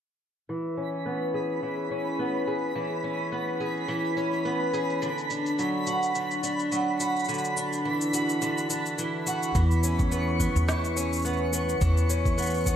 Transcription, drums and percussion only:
0.77 cabasa medium
1.91 cabasa medium
2.19 cabasa soft
2.47 cabasa medium
2.63 cabasa soft
2.76 cabasa soft
2.92 cabasa soft
3.04 cabasa medium
3.20 cabasa soft
3.33 cabasa soft
3.48 cabasa soft
3.61 cabasa medium
3.77 cabasa soft
3.89 cabasa soft
4.05 cabasa soft
4.17 cabasa medium
4.33 cabasa soft
4.45 cabasa soft
4.74 cabasa medium
4.90 cabasa soft
5.02 cabasa soft
5.18 cabasa soft
5.30 cabasa medium
5.46 cabasa soft
5.59 cabasa soft
5.87 cabasa medium
6.03 cabasa soft
6.15 cabasa soft
6.31 cabasa soft
6.44 cabasa medium
6.60 cabasa soft
6.72 cabasa soft
7.00 cabasa medium
7.16 cabasa soft
7.19 cabasa soft
7.25 cabasa soft
7.29 cabasa soft
7.34 cabasa soft
7.38 cabasa soft
7.44 cabasa soft
7.57 cabasa medium
7.73 cabasa soft
8.01 cabasa soft
8.14 cabasa medium
8.29 cabasa soft
8.42 cabasa soft
8.58 cabasa soft
8.70 cabasa medium
8.86 cabasa soft
8.98 cabasa soft
9.27 cabasa medium
9.43 cabasa soft
9.55 kick loud
9.55 cabasa soft
9.71 cabasa soft
9.84 cabasa medium
9.99 kick medium
9.99 cabasa soft
10.12 cabasa soft
10.40 kick medium
10.40 cabasa medium
10.56 cabasa soft
10.69 snare medium
10.69 cabasa soft
10.85 cabasa soft
10.97 cabasa medium
11.13 cabasa soft
11.16 cabasa soft
11.19 cabasa soft
11.22 cabasa soft
11.25 cabasa soft
11.29 cabasa soft
11.37 cabasa soft
11.53 cabasa medium
11.69 cabasa soft
11.81 kick loud
11.81 cabasa soft
11.97 cabasa soft
12.10 cabasa medium
12.26 kick medium
12.26 cabasa soft
12.38 cabasa soft
12.42 cabasa soft
12.46 cabasa soft
12.50 cabasa soft
12.54 cabasa soft
12.57 cabasa soft
12.60 cabasa soft
12.63 kick medium
12.63 cabasa soft
12.67 cabasa medium

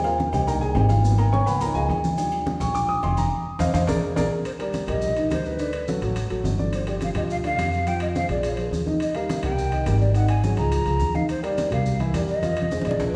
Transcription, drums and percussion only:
0.04 high conga soft
0.04 low agogo medium
0.04 maracas soft
0.18 high conga medium
0.18 low timbale medium
0.18 maracas soft
0.33 high conga soft
0.33 low conga medium
0.33 low agogo loud
0.33 maracas medium
0.47 high conga soft
0.47 low agogo medium
0.47 maracas medium
0.62 high conga soft
0.62 maracas soft
0.75 high conga medium
0.75 low timbale medium
0.75 low agogo loud
0.75 maracas soft
0.89 high conga medium
0.89 low agogo medium
0.89 maracas medium
1.05 high conga soft
1.05 maracas medium
1.18 high conga soft
1.18 low agogo loud
1.18 maracas soft
1.32 high conga loud
1.32 low timbale medium
1.32 low agogo medium
1.32 maracas soft
1.47 high conga soft
1.47 low agogo medium
1.47 maracas medium
1.61 high conga soft
1.61 low agogo loud
1.61 maracas medium
1.75 high conga soft
1.75 maracas soft
1.90 high conga medium
1.90 low timbale medium
1.90 low agogo medium
1.90 maracas soft
2.04 high conga loud
2.04 maracas medium
2.18 high conga soft
2.18 low agogo loud
2.18 maracas medium
2.32 high conga soft
2.32 low agogo medium
2.32 maracas soft
2.46 high conga loud
2.46 low timbale medium
2.46 maracas soft
2.60 high conga soft
2.60 low conga medium
2.60 low agogo loud
2.60 maracas medium
2.74 high conga soft
2.74 low agogo medium
2.74 maracas medium
2.89 high conga soft
2.89 maracas soft
3.03 high conga medium
3.03 low timbale medium
3.03 low agogo loud
3.03 maracas soft
3.17 high conga medium
3.17 low agogo medium
3.17 maracas medium
3.59 high conga loud
3.59 high timbale loud
3.59 maracas loud
3.74 high conga loud
3.74 high timbale loud
3.74 maracas loud
3.87 high conga loud
3.87 high timbale loud
3.87 maracas loud
4.16 high conga loud
4.16 high timbale loud
4.16 maracas loud
4.45 high conga soft
4.45 high timbale medium
4.45 maracas medium
4.60 high conga soft
4.60 high timbale medium
4.60 maracas soft
4.74 high conga medium
4.74 high timbale medium
4.74 maracas medium
4.88 high conga soft
4.88 low conga medium
4.88 high timbale loud
4.88 maracas soft
5.02 high conga soft
5.02 low conga medium
5.02 maracas medium
5.17 high conga soft
5.17 high timbale medium
5.17 maracas soft
5.31 high conga medium
5.31 high timbale medium
5.31 maracas medium
5.45 high conga soft
5.45 maracas soft
5.59 high conga soft
5.59 high timbale medium
5.59 maracas medium
5.73 high conga soft
5.73 high timbale medium
5.73 maracas soft
5.88 high conga medium
5.88 maracas medium
6.02 high conga soft
6.02 high timbale medium
6.02 maracas soft
6.16 high conga soft
6.16 high timbale medium
6.16 maracas medium
6.30 high conga soft
6.30 high timbale medium
6.30 maracas soft
6.45 high conga medium
6.45 low timbale medium
6.45 maracas medium
6.59 high conga medium
6.59 maracas soft
6.73 high conga soft
6.73 high timbale medium
6.73 maracas medium
6.87 high conga soft
6.87 high timbale medium
6.87 maracas soft
7.01 high conga medium
7.01 high timbale medium
7.01 maracas medium
7.15 high conga soft
7.15 low conga medium
7.15 high timbale loud
7.15 maracas soft
7.30 high conga soft
7.30 maracas medium
7.44 high conga soft
7.44 high timbale medium
7.44 maracas soft
7.59 high conga medium
7.59 high timbale loud
7.59 maracas medium
7.73 high conga soft
7.73 maracas soft
7.87 high conga soft
7.87 high timbale medium
7.87 maracas medium
8.00 high conga soft
8.00 high timbale loud
8.00 maracas soft
8.16 high conga medium
8.16 maracas medium
8.29 high conga soft
8.29 high timbale medium
8.29 maracas soft
8.43 high conga soft
8.43 high timbale medium
8.43 maracas medium
8.57 high conga soft
8.57 high timbale medium
8.57 maracas soft
8.73 high conga medium
8.73 maracas medium
8.87 high conga medium
8.87 maracas soft
9.00 high conga soft
9.00 high timbale medium
9.00 maracas medium
9.15 high conga soft
9.15 high timbale medium
9.15 maracas soft
9.29 high conga loud
9.29 high timbale medium
9.29 maracas medium
9.43 high conga soft
9.43 low conga medium
9.43 high timbale loud
9.43 maracas soft
9.58 high conga soft
9.58 maracas medium
9.72 high conga soft
9.72 high timbale medium
9.72 maracas soft
9.86 high conga medium
9.86 high timbale medium
9.86 low timbale medium
9.86 maracas medium
10.01 high conga soft
10.01 maracas soft
10.14 high conga soft
10.14 high timbale medium
10.14 maracas medium
10.29 high conga soft
10.29 high timbale loud
10.29 maracas soft
10.44 high conga medium
10.44 maracas medium
10.57 high conga soft
10.57 high timbale medium
10.57 maracas soft
10.72 high conga soft
10.72 high timbale medium
10.72 maracas medium
10.86 high conga soft
10.86 high timbale medium
10.86 maracas soft
11.00 high conga medium
11.00 maracas medium
11.14 high conga medium
11.14 maracas soft
11.29 high conga soft
11.29 high timbale medium
11.29 maracas medium
11.44 high conga soft
11.44 high timbale medium
11.44 maracas soft
11.58 high conga medium
11.58 high timbale medium
11.58 maracas medium
11.72 high conga soft
11.72 low conga medium
11.72 high timbale medium
11.72 maracas soft
11.86 high conga soft
11.86 maracas medium
12.00 high conga soft
12.00 high timbale medium
12.00 maracas soft
12.14 high conga medium
12.14 high timbale loud
12.14 low timbale medium
12.14 maracas medium
12.29 high conga soft
12.29 maracas soft
12.43 high conga medium
12.43 high timbale medium
12.43 maracas medium
12.57 high timbale medium
12.57 maracas soft
12.62 high conga medium
12.71 high conga medium
12.71 maracas medium
12.82 high conga medium
12.82 high timbale medium
12.82 maracas soft
12.91 high conga loud
13.00 low conga medium
13.00 high timbale loud
13.00 maracas medium

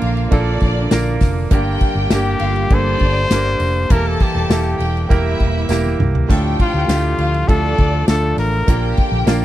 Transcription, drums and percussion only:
0.02 ride medium
0.17 ride soft
0.32 kick loud
0.32 ride medium
0.60 kick medium
0.60 ride medium
0.91 snare loud
0.91 ride medium
0.91 tambourine medium
1.06 ride soft
1.20 kick medium
1.20 snare soft
1.20 open hi-hat medium
1.20 ride medium
1.51 kick loud
1.51 hi-hat pedal medium
1.51 ride medium
1.81 kick medium
1.81 ride medium
2.10 snare loud
2.10 ride medium
2.10 tambourine medium
2.39 ride medium
2.56 ride soft
2.70 kick loud
2.70 ride medium
2.99 kick medium
2.99 ride soft
3.30 snare loud
3.30 ride medium
3.30 tambourine medium
3.45 ride soft
3.60 open hi-hat medium
3.60 ride medium
3.90 kick loud
3.90 hi-hat pedal medium
3.90 ride medium
4.20 kick medium
4.20 ride medium
4.50 snare loud
4.50 ride medium
4.50 tambourine medium
4.80 ride medium
4.97 ride soft
5.10 kick loud
5.10 ride medium
5.40 kick medium
5.40 ride soft
5.69 snare medium
5.69 tambourine medium
5.85 high tom medium
6.00 mid tom medium
6.15 floor tom medium
6.30 kick loud
6.30 splash medium
6.59 kick medium
6.59 ride medium
6.89 snare loud
6.89 ride medium
6.89 tambourine medium
7.18 ride medium
7.34 ride soft
7.49 kick loud
7.49 ride medium
7.78 kick medium
7.78 ride soft
8.08 snare loud
8.08 ride medium
8.08 tambourine medium
8.38 snare soft
8.38 open hi-hat medium
8.38 ride medium
8.68 kick loud
8.68 hi-hat pedal medium
8.68 ride medium
8.97 kick loud
8.97 ride medium
9.27 snare medium
9.27 ride medium
9.27 tambourine medium

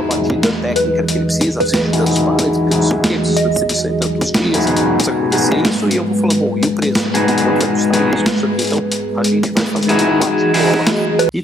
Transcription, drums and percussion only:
0.11 closed hi-hat medium
0.30 kick loud
0.43 snare loud
0.43 closed hi-hat medium
0.76 closed hi-hat medium
1.08 closed hi-hat medium
1.41 kick medium
1.41 closed hi-hat medium
1.60 kick medium
1.60 closed hi-hat soft
1.74 snare loud
1.74 closed hi-hat medium
1.93 closed hi-hat medium
2.06 closed hi-hat soft
2.16 closed hi-hat medium
2.39 kick loud
2.39 closed hi-hat medium
2.71 closed hi-hat medium
2.91 kick loud
3.04 snare loud
3.04 closed hi-hat medium
3.37 closed hi-hat medium
3.56 kick medium
3.69 closed hi-hat medium
4.02 closed hi-hat medium
4.21 kick loud
4.21 closed hi-hat soft
4.34 snare loud
4.34 closed hi-hat medium
4.54 closed hi-hat medium
4.67 closed hi-hat soft
4.77 closed hi-hat medium
5.00 kick loud
5.00 closed hi-hat medium
5.32 closed hi-hat medium
5.52 kick loud
5.65 snare loud
5.65 closed hi-hat medium
5.91 closed hi-hat medium
6.30 closed hi-hat medium
6.63 kick loud
6.63 closed hi-hat medium
6.82 kick medium
6.82 closed hi-hat soft
6.95 snare loud
6.95 closed hi-hat medium
7.15 closed hi-hat medium
7.28 closed hi-hat soft
7.38 closed hi-hat medium
7.61 kick loud
7.61 closed hi-hat medium
7.94 closed hi-hat medium
8.13 kick loud
8.26 snare loud
8.26 closed hi-hat medium
8.59 closed hi-hat medium
8.62 closed hi-hat medium
8.64 closed hi-hat soft
8.67 closed hi-hat soft
8.70 closed hi-hat soft
8.73 closed hi-hat soft
8.76 kick medium
8.76 closed hi-hat soft
8.92 closed hi-hat medium
9.24 closed hi-hat medium
9.43 kick loud
9.43 closed hi-hat soft
9.57 snare loud
9.57 closed hi-hat medium
9.76 closed hi-hat soft
9.83 closed hi-hat soft
9.89 closed hi-hat soft
9.99 closed hi-hat medium
10.21 kick loud
10.21 closed hi-hat medium
10.54 open hi-hat medium
10.74 kick loud
10.87 snare loud
10.87 closed hi-hat medium
11.19 cross-stick medium
11.19 closed hi-hat medium

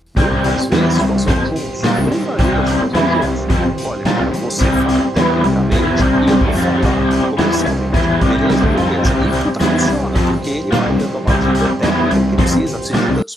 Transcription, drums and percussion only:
0.17 kick medium
0.17 closed hi-hat medium
0.44 closed hi-hat medium
0.72 snare medium
0.72 closed hi-hat medium
1.00 closed hi-hat medium
1.28 kick loud
1.28 closed hi-hat medium
1.56 closed hi-hat medium
1.84 snare loud
1.84 closed hi-hat medium
2.12 snare soft
2.12 closed hi-hat medium
2.39 kick medium
2.39 closed hi-hat medium
2.67 closed hi-hat medium
2.95 snare medium
2.95 closed hi-hat medium
3.22 closed hi-hat medium
3.50 kick loud
3.50 closed hi-hat medium
3.78 closed hi-hat medium
4.05 snare medium
4.05 closed hi-hat medium
4.34 closed hi-hat medium
4.61 kick medium
4.61 closed hi-hat medium
4.89 closed hi-hat medium
5.16 snare loud
5.16 closed hi-hat medium
5.44 closed hi-hat medium
5.72 kick loud
5.72 closed hi-hat medium
5.99 kick medium
5.99 closed hi-hat medium
6.27 snare medium
6.27 closed hi-hat medium
6.41 kick loud
6.55 snare soft
6.55 closed hi-hat medium
6.82 kick medium
6.82 closed hi-hat medium
7.11 closed hi-hat medium
7.38 snare loud
7.38 closed hi-hat medium
7.66 closed hi-hat medium
7.94 kick medium
7.94 closed hi-hat medium
8.21 kick loud
8.21 closed hi-hat medium
8.50 snare medium
8.50 closed hi-hat medium
8.63 kick loud
8.77 snare soft
8.77 closed hi-hat medium
9.05 kick medium
9.05 closed hi-hat medium
9.33 closed hi-hat medium
9.61 snare medium
9.61 closed hi-hat medium
9.89 closed hi-hat medium
10.15 kick medium
10.15 closed hi-hat medium
10.44 closed hi-hat medium
10.72 snare loud
10.72 closed hi-hat medium
10.99 closed hi-hat medium
11.27 kick medium
11.27 closed hi-hat medium
11.55 closed hi-hat medium
11.83 snare medium
11.83 closed hi-hat medium
12.11 closed hi-hat medium
12.38 kick loud
12.38 closed hi-hat medium
12.66 closed hi-hat medium
12.94 snare medium
12.94 closed hi-hat medium

